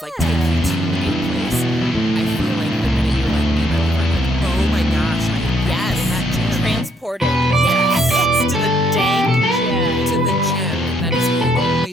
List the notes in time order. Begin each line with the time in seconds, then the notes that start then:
0.19 E2 E3 G3 B3 E4
0.50 E3 G3 B3 E4
0.64 F#2 E3 G3 B3 E4
0.94 E3 G3 B3 E4
1.07 G2 E3 G3 B3 E4
1.37 E3 G3 B3 E4
1.52 B2 E3 G3 B3 E4
1.81 E3 G3 B3 E4
1.95 A2 E3 A3 C4 E4
2.24 A2 E3 A3 C4 E4
2.39 G2 A2 E3 A3 C4 E4
2.69 A2 E3 A3 C4 E4
2.84 C2 A2 E3 A3 C4 E4
3.13 A2 E3 A3 C4 E4
3.27 D2 A2 E3 A3 C4 E4
3.56 A2 E3 A3 C4 E4
3.70 E2 E3 G3 B3 E4
4.00 E3 G3 B3 E4
4.14 C2 E3 G3 B3 E4
4.42 E3 G3 B3 E4
4.57 D2 E3 G3 B3 E4
4.87 E3 G3 B3 E4
5.02 A1 E3 G3 B3 E4
5.31 E3 G3 B3 E4
5.43 B1 B2 D#3
5.47 F#3 B3 D#4
5.74 B2 D#3 F#3 B3 D#4, muted fingered electric bass stroke
5.90 G1 B2 D#3 F#3 B3 D#4
6.18 B2 D#3 F#3 B3 D#4
6.34 A1 B2 D#3 F#3 B3 D#4
6.62 B2 D#3 F#3 B3 D#4
7.20 E2 B2 E3 B3 E4 G4 B4
7.51 E2 B2 D5
7.67 B2 F#3 B3
7.95 E2 B2 E5
8.10 E2 B2 E3 D5
8.40 E2 B2 B4
8.53 G2 D3 G3 D4 G4 A4 D5
8.97 E2 B2 E3 B3 E4 G4 B4
9.26 E2 B2 A4
9.41 B2 F#3 B3 B4
9.70 E2 B2
9.85 E2 B2 E3
10.13 E2 B2
10.28 G2 D3 G3 D4 G4 D5
10.71 E2 B2 E3 C4 F4 G#4 C5
10.85 B3 E4 G4 B4
10.99 E2 B2
11.12 B2 F#3 B3 B4
11.41 E2 B2 A4
11.57 E2 B2 E3 B4